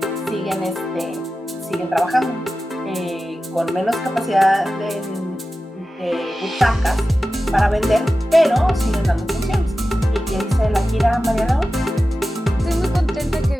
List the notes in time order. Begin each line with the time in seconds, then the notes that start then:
Already playing: E3 A3 C4 E4
0.02 C4 E4 G4 A4 C5, cross-stick, cabasa
0.16 cabasa
0.27 cross-stick, cabasa
0.51 cross-stick, cabasa
0.65 cabasa
0.75 C4 E4 G4 A4 C5, cabasa
1.00 cabasa
1.13 cabasa
1.24 cabasa
1.48 cabasa
1.63 cabasa
1.73 cross-stick, cabasa
1.97 cross-stick, cabasa
2.10 cabasa
2.22 C4 E4 G4 A4 C5, cross-stick, cabasa
2.46 cross-stick, cabasa
2.59 cabasa
2.70 C4 E4 G4 A4 C5, cabasa
2.95 cabasa
3.08 cabasa
3.19 cabasa
3.43 cabasa
3.57 cabasa
3.68 cross-stick, cabasa
3.92 C4 E4 G4 A4 C5, cross-stick, cabasa
4.05 cabasa
4.17 cross-stick, cabasa
4.41 cross-stick, cabasa
4.54 cabasa
4.66 C4 E4 G4 A4 C5, cabasa
4.90 cabasa
5.03 cabasa
5.15 cabasa
5.39 cabasa
5.52 cabasa
5.63 reverse cymbal
6.12 C4 E4 G4 A4 C5
6.61 A1 A3 C4 E4 G4 A4 C5, kick, cross-stick, closed hi-hat, crash, cabasa
6.74 kick
6.85 G4, open hi-hat, cabasa
6.98 cross-stick, closed hi-hat, cabasa
7.10 kick, closed hi-hat, cabasa
7.23 A3, cross-stick, closed hi-hat
7.33 E1 C4, open hi-hat, cabasa
7.47 E4, cross-stick, closed hi-hat, cabasa
7.58 A3, kick, closed hi-hat, cabasa
7.72 E3
7.83 A1 A3 C4 E4 G4 A4 C5, cross-stick, open hi-hat, cabasa
7.96 closed hi-hat, cabasa
8.07 E4, kick, cross-stick, closed hi-hat, cabasa
8.21 closed hi-hat
8.32 G4, open hi-hat, cabasa
8.45 A3, cross-stick, closed hi-hat, cabasa
8.56 A1 G3 C4 E4 G4 A4 C5, kick, closed hi-hat, cabasa
8.69 kick, cross-stick
8.80 A3, open hi-hat, cabasa
8.94 C4, cross-stick, closed hi-hat, cabasa
9.05 E4, kick, closed hi-hat, cabasa
9.18 closed hi-hat
9.28 E1, cross-stick, open hi-hat, cabasa
9.42 G4, closed hi-hat, cabasa
9.54 G3, kick, cross-stick, closed hi-hat, cabasa
9.78 G1 A3, open hi-hat, cabasa
9.91 A1 A3, cross-stick, closed hi-hat, cabasa
10.02 C4 E4 G4 A4 C5, kick, closed hi-hat, cabasa
10.16 cross-stick, closed hi-hat
10.27 E1 G3, open hi-hat, cabasa
10.40 cross-stick, closed hi-hat, cabasa
10.51 A1 A3 C4 E4 G4 A4 C5, kick, closed hi-hat, cabasa
10.64 kick
10.75 G4, cross-stick, open hi-hat, cabasa
10.89 closed hi-hat, cabasa
11.00 kick, cross-stick, closed hi-hat, cabasa
11.13 A3, closed hi-hat
11.24 E1 C4, open hi-hat, cabasa
11.38 E4, cross-stick, closed hi-hat, cabasa
11.48 A3, kick, closed hi-hat, cabasa
11.62 E3, cross-stick
11.73 A1 A3 C4 E4 G4 A4 C5, open hi-hat, cabasa
11.87 cross-stick, closed hi-hat, cabasa
11.98 E4, kick, closed hi-hat, cabasa
12.11 closed hi-hat
12.22 G4, cross-stick, open hi-hat, cabasa
12.35 A3, closed hi-hat, cabasa
12.46 A1 G3 C4 E4 G4 A4 C5, kick, cross-stick, closed hi-hat, cabasa
12.60 kick, open hi-hat
12.71 A3, open hi-hat, cabasa
12.84 C4, cross-stick, closed hi-hat, cabasa
12.95 E4, kick, closed hi-hat, cabasa
13.09 cross-stick, closed hi-hat
13.20 E1, open hi-hat, cabasa
13.33 G4, cross-stick, closed hi-hat, cabasa
13.44 G3, kick, closed hi-hat, cabasa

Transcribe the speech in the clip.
siguen, este, siguen trabajando eh, con menos capacidad de, butacas para vender, pero siguen dando funciones. ¿Y qué dice la gira, María León? Estoy muy contenta que